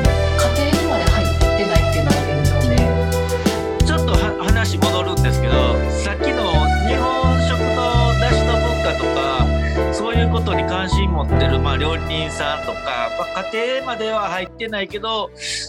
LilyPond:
<<
  \new Staff \with { instrumentName = "Violin section" } { \time 4/4 \key d \mixolydian \tempo 4 = 87 d''4 e''4 e''4 d''4 | b'4 a'8 b'4 r4 c''8~ | c''4 d''8 fis''8 e''2~ | e''2. r4 |
e''1 | }
  \new Staff \with { instrumentName = "Upright piano" } { \time 4/4 \key d \mixolydian <e' g' b' e''>4 <e' g' b' e''>4 <e' g' b' e''>4 <e' g' b' fis''>4 | <e' g' b' e''>4 <e' g' b' e''>4 <e' g' b' e''>4 <e' g' b' e''>4 | <e' fis' a' d''>4 <e' fis' a' d''>4 <e' fis' a' c''>4 <e' fis' a' e''>4 | <e' fis' a' e''>4 <e' fis' a' b'>4 <e' fis' a' c''>4 <e' fis' a' e''>4 |
<e' g' b' e''>1 | }
  \new Staff \with { instrumentName = "Upright piano" } { \clef bass \time 4/4 \key d \mixolydian e4. r2 r8 | e4. r2 r8 | d4. r2 r8 | d4. r4 fis''8 a''8 b''8 |
e,1 | }
  \new Staff \with { instrumentName = "Fingered electric bass" } { \clef bass \time 4/4 \key d \mixolydian e,,4. e,,8. r16 fis,,4 fis,,8 | e,4. e,8. r16 fis,4 c,8 | d,4. d,8. r16 e,4 c,8 | d,4. d,8. r16 e,4 d,8 |
e,,1 | }
  \new DrumStaff \with { instrumentName = "Drums" } \drummode { \time 4/4 <cymc bd>8 hh16 hh16 <hh sn>8 <hh bd>16 hh16 <hh bd>8 <hh bd>16 hh16 <hh sn>8 hh16 hh16 | <hh bd>8 hh16 hh16 <hh sn>8 <hh bd>16 hh16 <hh bd>8 <hh bd>16 hh16 <hh sn>8 hh16 hh16 | r4 r4 r4 r4 | r4 r4 r4 r4 |
r4 r4 r4 r4 | }
>>